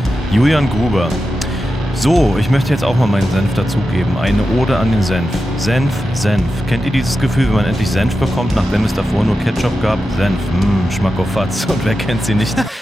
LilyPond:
<<
  \new Staff \with { instrumentName = "Distorted electric guitar" } { \clef bass \time 4/4 \key c \lydian \tempo 4 = 57 <b,, fis, b,>4. <b,, fis, b,>2~ <b,, fis, b,>8 | <b,, fis, b,>4. <b,, fis, b,>2~ <b,, fis, b,>8 | <b,, fis, b,>4. <b,, fis, b,>2~ <b,, fis, b,>8 | }
  \new Staff \with { instrumentName = "Fingered electric bass" } { \clef bass \time 4/4 \key c \lydian b,,,4 d,,8 fis,,8 g,,4 a,,4 | fis,,4 g,,4 fis,,8 e,,8 b,,,4 | b,,,4 d,,8 fis,,8 g,,4 a,,4 | }
  \new DrumStaff \with { instrumentName = "Drums" } \drummode { \time 4/4 <cymc bd>4 <cymc sn>4 <cymc bd>4 <cymc sn>4 | <cymc bd>4 <cymc sn>4 <cymc bd>4 bd16 sn16 toml16 sn16 | <cymc bd>4 <cymc sn>4 <cymc bd>4 <cymc sn>4 | }
>>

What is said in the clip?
Julian Gruber, so, ich möchte jetzt auch mal meinen Senf dazugeben. Eine Ode an den Senf. Senf, Senf. Kennt ihr dieses Gefühl, wenn man endlich Senf bekommt, nachdem es davor nur Ketchup gab? Senf, mh, Schmackofatz. Und wer kennt sie nicht?